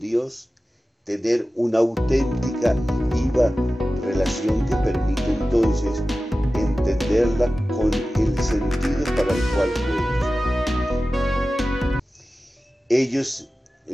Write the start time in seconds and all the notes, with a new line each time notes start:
1.97 B1 B3 D#4 F#4 B4, kick
2.20 B3 D#4 F#4 B4
2.31 B1 D#4
2.43 B3 D#4 F#4 B4
2.54 D#4
2.65 B1 B3 D#4 F#4 B4, kick
2.77 B3, mid tom
2.88 B1 B3 D#4 F#4 B4, kick
3.00 D#4, mid tom
3.11 D#2 B3 D#4 F#4 B4, kick
3.34 B1 B3 D#4 F#4 B4
3.46 C#4
3.57 B1 B3 D#4 F#4 B4
3.69 D#4
3.80 F#1 B3 C#4 F#4 B4
4.03 B3 C#4 E4 F#4 B4
4.14 F#1 E4
4.26 B3 C#4 F#4 B4, snare
4.37 E4
4.49 F#1 B3 C#4 F#4 B4 B5, kick
4.60 C#4, mid tom
4.72 F#1 B3 C#4 F#4 B4 F#5, kick
4.83 E4, mid tom
4.94 G#1 B3 C#4 F#4 B4 F#5, kick
5.17 F#1 B3 C#4 D#4 F#4 B4 D#5, snare
5.29 C#4
5.40 F#1 B3 C#4 F#4 B4 E5
5.52 D#4
5.63 G#1 B3 D#4 F#4 G#4 B4, kick
5.86 B3 D#4 G#4 B4
5.97 G#1 D#4
6.09 B3 D#4 G#4 B4, snare
6.20 D#4
6.32 G#1 B3 D#4 G#4 B4, kick
6.43 B3, mid tom
6.55 G#1 B3 D#4 G#4 B4, kick
6.66 D#4, mid tom
6.78 B1 B3 D#4 F#4 G#4 C#5, kick
7.00 G#1 B3 D#4 G#4 B4, snare
7.12 C#4
7.23 E1 B3 E4 F#4 B4
7.35 D#4
7.47 F#4
7.58 mid tom
7.69 B3 E4 F#4 B4
7.81 E1 E4
7.92 B3 E4 F#4 B4, snare
8.04 D#4
8.15 E1 B3 E4 F#4 B4, kick, mid tom
8.27 B3, mid tom
8.38 E1 B3 E4 F#4 B4, kick, clap
8.49 D#4, clap
8.61 F#1 B3 E4 F#4 B4
8.72 clap
8.84 E1 B3 D#4 E4 F#4 B4, clap
8.95 C#4
9.07 E1 B3 E4 F#4 B4, clap
9.18 D#4, clap
9.29 B1 B3 D#4 F#4 B4, kick, crash
9.52 B3 D#4 F#4 A#4 B4
9.75 B1 B3 D#4 F#4 B4, snare
9.98 A#1 B3 D#4 F#4 B4, kick
10.10 mid tom
10.21 B3 D#4 F#4 B4 D#5, kick
10.44 B1 B3 D#4 F#4 B4
10.67 B1 B3 D#4 F#4 B4, snare
10.90 E1 B3 D#4 F#4 B4
11.13 F#1 B3 C#4 F#4 B4 C#5
11.36 B3 C#4 F#4 B4
11.59 F#1 B3 C#4 F#4 B4, snare
11.81 E1 B3 C#4 F#4 B4, kick
11.93 mid tom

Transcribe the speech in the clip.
Dios, tener una auténtica y viva relación que permite entonces entenderla con el sentido para el cual fue hecho. Ellos,